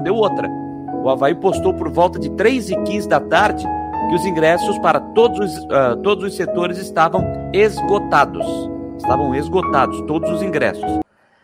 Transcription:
Already playing: C#3 E5 F#5
0.25 G#5
0.30 B3 C#4 E4
0.88 F#5
0.92 B3 C#4 E4
1.52 E2 E5
2.16 G#3 B3 E4
2.72 D#5
2.76 G#3 D#4 E4
3.34 D#2 F#5
3.65 G#5
3.93 A5
4.00 A3 B3 D#4
4.55 G#5
4.61 A3 B3 D#4
5.17 F#5
5.22 D#2
5.86 G#3 B3 F#4
6.47 D#5
6.51 G#3 B3 F#4
7.14 E5
7.18 C#2
7.77 G#5
7.83 B3 C#4 E4
8.40 E5
8.45 B3 C#4 E4
9.04 E2 G#5
9.63 C#6
9.68 G#3 D#4 E4
10.23 G#3 D#5
10.27 D#4 E4
10.83 F#5
10.87 D#2

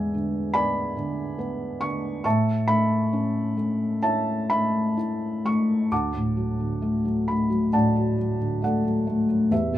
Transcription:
Already playing: E2 D3 G#3 G#4 B4 D5 E5 G#5
0.14 D3
0.54 B3 D5 G#5 B5
0.97 D3
1.39 B3
1.81 D3 C#6
2.24 A2 E5 A5 C#6
2.68 A3 E5 B5
3.13 C#4
3.57 A3
4.03 E4 C#5 E5 A5
4.50 A3 E5 B5
4.97 E4
5.45 A3 C#6
5.92 D2 F#5 A5 D6
6.14 A2
6.37 F#3
6.59 D3
6.82 A3
7.05 F#3
7.27 A3 B5
7.50 F#3
7.73 A2 D5 F#5 A5
7.96 F#4
8.18 F#3
8.40 D3
8.62 A3 A4 D5 F#5
8.84 F#3
9.07 A3
9.29 F#3
9.51 E2 G4 B4 E5
9.72 B2

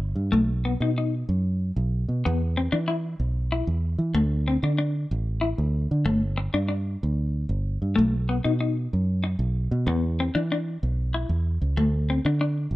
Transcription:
Already playing: G1
0.15 G2
0.32 B1 A3
0.65 B3
0.80 B2 D#4
0.98 D#4
1.29 F#2
1.76 B1
2.08 B2
2.25 E2 B3
2.57 C4
2.72 E3 D4
2.88 E4
3.20 B1
3.52 E4
3.67 E2
3.98 E3
4.14 D2 A3
4.48 C4
4.63 D3 D4
4.78 D4
5.11 A1
5.41 E4
5.58 D2
5.91 D3
6.05 G1 A3
6.38 muted clean electric guitar stroke
6.54 G2 D4
6.69 D4
7.03 D2
7.49 G1
7.82 G2
7.96 B1 A3
8.29 B3
8.44 B2 D#4
8.61 D#4
8.93 F#2
9.24 muted clean electric guitar stroke
9.39 B1
9.71 B2
9.87 E2 B3
10.20 C4
10.35 E3 D4
10.52 D4
10.83 B1
11.14 E4
11.29 E2
11.61 C#2
11.77 D2 A3
12.10 C4
12.25 D3 D4
12.41 D4
12.71 A1

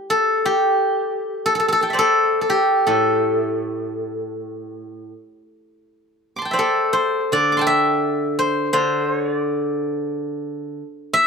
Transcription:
Already playing: G4
0.10 A4
0.46 G4
1.46 A4
1.55 A4
1.60 A4
1.68 A4
1.72 A4
1.81 A4 G5 A5
1.90 D5 E5
1.94 C5
1.99 A4
2.41 A4
2.50 G4
2.87 A2 A4
6.36 C6 D6
6.42 G5 A5
6.51 C5 D5 E5
6.59 A4
6.93 C5
7.32 D3 D5
7.52 D6
7.57 A5 C6
7.61 G5
7.67 E5
8.39 C5
8.73 D3 C5
9.10 C#5
9.33 D5
11.13 E5

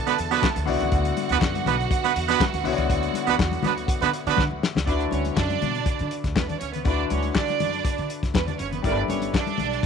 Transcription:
Already playing: D3 B3 E4 F#4 A4 D5 A5
0.06 B3 D4 F#4 B4, closed hi-hat, muted conga
0.18 E2, closed hi-hat
0.31 B3 D4 F#4 B4, snare, closed hi-hat
0.42 kick, snare, clap, high conga
0.56 D2, closed hi-hat, muted conga
0.66 C2 D3 B3 E4 F#4 D5 F#5, open hi-hat
0.80 C#2, closed hi-hat, low conga
0.92 D2, kick, closed hi-hat
1.05 closed hi-hat, muted conga
1.17 closed hi-hat, high conga
1.29 D2 B3 D4 F#4 B4, closed hi-hat
1.42 F#2, kick, snare, clap, muted conga
1.55 closed hi-hat, high conga
1.66 B1 B3 D4 F#4 B4, closed hi-hat, high conga, low conga
1.80 closed hi-hat
1.91 kick, closed hi-hat, muted conga
2.04 B3 D4 F#4 B4, closed hi-hat, muted conga
2.16 E2, closed hi-hat
2.28 B3 D4 F#4 B4, snare, closed hi-hat
2.40 kick, snare, clap, high conga
2.53 D2, closed hi-hat, muted conga
2.64 C2 D3 B3 E4 F#4 C#5, open hi-hat
2.73 D5
2.78 C#2, closed hi-hat, low conga
2.90 D2, kick, closed hi-hat
3.03 closed hi-hat, muted conga
3.14 closed hi-hat, high conga
3.27 D2 B3 D4 F#4 B4, closed hi-hat
3.39 E2, kick, snare, clap, muted conga
3.51 closed hi-hat, muted conga, high conga
3.63 D2 B3 D4 F#4 B4, closed hi-hat, high conga, low conga
3.77 closed hi-hat
3.88 kick, closed hi-hat, muted conga
4.01 D3 B3 D4 F#4 B4, closed hi-hat, muted conga
4.13 closed hi-hat
4.26 D3 B3 D4 F#4 B4, closed hi-hat
4.37 D3, kick, snare, muted conga, high conga
4.51 D2, muted conga
4.63 snare
4.75 C#2, snare, low conga
4.86 D2 D3 D4 E4 F#4 B4 D5, kick, closed hi-hat
5.00 closed hi-hat
5.11 D2 C#4 C#5, closed hi-hat, high conga
5.25 closed hi-hat, high conga
5.36 F#2 D4 D5, kick, snare, clap, muted conga
5.50 closed hi-hat, muted conga, high conga
5.62 B2, closed hi-hat, high conga, low conga
5.75 closed hi-hat
5.86 muted upright bass stroke, kick, closed hi-hat
5.99 D3, closed hi-hat, muted conga
6.11 closed hi-hat
6.24 D2, kick, snare, closed hi-hat
6.36 E2 B3 B4, kick, snare, clap, high conga
6.48 D4 D5, closed hi-hat, low conga
6.60 C#2 C#4 C#5, closed hi-hat
6.74 B3 B4, closed hi-hat, low conga
6.84 D2 D3 D4 E4 F#4 B4 D5, kick, closed hi-hat
7.10 D2 C#4 C#5, closed hi-hat, high conga
7.23 closed hi-hat, high conga
7.35 D4 D5, kick, snare, clap, muted conga
7.48 closed hi-hat, high conga
7.60 F#2, closed hi-hat, high conga, low conga
7.73 closed hi-hat
7.85 kick, closed hi-hat, muted conga
7.98 D3, closed hi-hat
8.10 closed hi-hat
8.23 D2, kick, snare, closed hi-hat
8.34 E2 B3 B4, kick, snare, clap, muted conga, high conga
8.48 D4 D5, closed hi-hat, muted conga, low conga
8.59 F#1 C#4 C#5, closed hi-hat
8.72 B3 B4, closed hi-hat, low conga
8.82 G1 G3 D4 E4 A4 A#4 D5, kick, closed hi-hat
8.92 B4
8.98 muted conga
9.08 G1 C#4 C#5, closed hi-hat, high conga
9.22 closed hi-hat, high conga
9.34 D4 D5, kick, snare, clap, muted conga
9.47 closed hi-hat, muted conga, high conga
9.58 B1, closed hi-hat, high conga, low conga
9.73 closed hi-hat

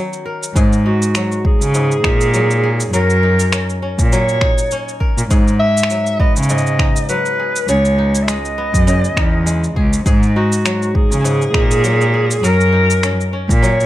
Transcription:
Already playing: D#3 F#3 B3 C#4 D#4
0.13 shaker
0.26 A#4
0.43 shaker
0.55 G#2 G#4, kick, shaker
0.73 shaker
0.86 D#4 F#4
1.02 shaker
1.15 F#3, finger snap, shaker
1.32 shaker
1.45 G#4, kick
1.61 C#3, shaker
1.74 G#2, shaker
1.92 shaker
2.04 A#2 D#4, finger snap, kick
2.21 shaker
2.34 F#3, shaker
2.51 shaker
2.64 G#4
2.80 shaker
2.92 F#2 F#3 A#4, shaker
3.10 shaker
3.23 D#4
3.40 shaker
3.52 C#4, finger snap, shaker
3.70 shaker
3.82 C#4
3.99 A#2, kick, shaker
4.13 F#3 C#5, shaker
4.29 shaker
4.41 D#4, finger snap, kick
4.58 shaker
4.71 C#4, shaker
4.89 shaker
5.00 A#4, kick
5.17 A#2, shaker
5.31 G#2 G#4, kick, shaker
5.48 shaker
5.60 E5
5.77 shaker
5.83 finger snap
5.90 F#3, shaker
6.07 shaker
6.20 B3 D#5, kick
6.36 C#3, shaker
6.43 shaker
6.49 G#2 D#5, shaker
6.58 shaker
6.67 shaker
6.79 D#4, finger snap, kick
6.96 shaker
7.09 F#3 B4, shaker
7.26 shaker
7.39 G#4
7.56 shaker
7.68 C#2 C#3 G#4 C#5, shaker
7.85 shaker
7.98 D#4
8.15 shaker
8.23 E5
8.28 G#3 D#5, finger snap, shaker
8.45 shaker
8.58 B3
8.74 F#2, kick, shaker
8.87 C#3, shaker
9.04 shaker
9.17 E2 D#4, finger snap, kick
9.46 G#3, shaker
9.64 shaker
9.76 C#2 G#4, kick
9.93 shaker
10.06 G#2 G#4, kick, shaker
10.23 shaker
10.36 D#4 F#4
10.52 shaker
10.65 F#3, finger snap, shaker
10.82 shaker
10.95 G#4, kick
11.11 C#3, shaker
11.24 G#2, shaker
11.42 shaker
11.54 A#2 D#4, finger snap, kick
11.71 shaker
11.84 F#3, shaker
12.01 shaker
12.14 G#4
12.31 shaker
12.43 F#2 F#3 A#4, shaker
12.61 shaker
12.72 D#4
12.90 shaker
13.03 C#4, finger snap, shaker
13.21 shaker
13.33 C#4
13.49 A#2, kick, shaker
13.62 F#3 C#5, shaker
13.80 shaker

